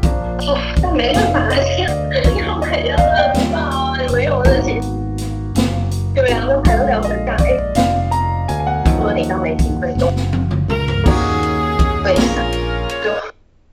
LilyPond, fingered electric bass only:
\new Staff \with { instrumentName = "Fingered electric bass" } { \clef bass \time 6/8 \key ees \minor \tempo 4. = 54 bes,,4. f,,4 d,8 | ees,4. ees,4 g,,8 | aes,,4. ges,,4 aes,,8 | bes,,4. f,,4 d,8 |
ees,4. ges,,4 des,8 | ees,4 ees,8 bes,,4 r8 | }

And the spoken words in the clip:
哦，但没办法，这样要牌要认爆啊！你没有热情，就两张牌都聊成这样，哎、说你当没警徽，你跟我为啥？就